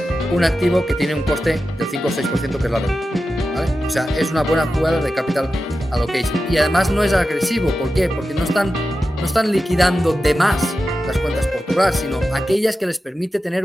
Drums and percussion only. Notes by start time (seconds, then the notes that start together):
0.10 kick, high conga
0.21 closed hi-hat
0.36 closed hi-hat
0.48 kick, closed hi-hat
0.75 closed hi-hat
0.89 kick, closed hi-hat
1.01 snare, tambourine, high conga
1.17 closed hi-hat
1.27 kick, closed hi-hat
1.44 closed hi-hat
1.53 snare, muted conga
1.80 snare, muted conga
2.07 snare, tambourine, high conga
2.23 snare, high conga
2.35 snare
2.50 snare
2.60 kick, closed hi-hat
2.76 closed hi-hat
2.87 kick, closed hi-hat, muted conga
3.02 closed hi-hat
3.13 snare, high conga
3.30 closed hi-hat
3.40 kick, closed hi-hat
3.56 snare, closed hi-hat
3.67 kick, closed hi-hat, muted conga, low conga
3.83 closed hi-hat
3.93 snare, open hi-hat, muted conga, low conga
4.10 kick, snare, closed hi-hat
4.20 snare, high conga
4.37 closed hi-hat, high conga
4.47 closed hi-hat
4.63 closed hi-hat, high conga
4.74 kick, closed hi-hat
5.01 closed hi-hat, muted conga
5.16 closed hi-hat
5.28 snare, high conga
5.43 closed hi-hat
5.54 kick, closed hi-hat
5.70 snare, closed hi-hat
5.80 closed hi-hat, muted conga, low conga
5.97 kick, snare, closed hi-hat
6.07 open hi-hat, muted conga
6.24 kick, snare, closed hi-hat
6.33 snare, high conga
6.49 kick, high conga
6.61 closed hi-hat
6.76 closed hi-hat, high conga
6.88 kick, closed hi-hat
7.05 closed hi-hat
7.15 kick, closed hi-hat
7.30 closed hi-hat
7.41 snare, high conga
7.68 kick, closed hi-hat
7.85 snare, closed hi-hat
7.94 kick, closed hi-hat, muted conga, low conga
8.12 closed hi-hat
8.21 snare, open hi-hat, muted conga, low conga
8.38 kick, snare, closed hi-hat
8.47 snare, high conga
8.63 closed hi-hat, high conga
8.76 closed hi-hat
8.90 closed hi-hat, high conga
9.02 kick, closed hi-hat
9.19 closed hi-hat
9.29 closed hi-hat, muted conga
9.45 closed hi-hat
9.55 snare, high conga
9.73 closed hi-hat
9.82 kick, closed hi-hat
9.99 snare, closed hi-hat
10.08 closed hi-hat, muted conga, low conga
10.25 kick, snare
10.35 open hi-hat, muted conga
10.52 kick, snare, closed hi-hat
10.62 snare, high conga
10.78 kick, snare, closed hi-hat, high conga
10.89 closed hi-hat
11.04 closed hi-hat, high conga
11.15 kick, closed hi-hat
11.42 kick, closed hi-hat
11.58 closed hi-hat
11.68 snare, tambourine, high conga
11.95 kick, closed hi-hat
12.12 snare, closed hi-hat
12.21 kick, closed hi-hat, muted conga, low conga
12.38 closed hi-hat
12.48 snare, open hi-hat, muted conga, low conga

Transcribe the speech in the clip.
un activo que tiene un coste del 5 o 6% que es la deuda, ¿vale? O sea, es una buena jugada de capital allocation. Y además no es agresivo, ¿por qué? Porque no están, no están liquidando de más las cuentas por cobrar, sino aquellas que les permite tener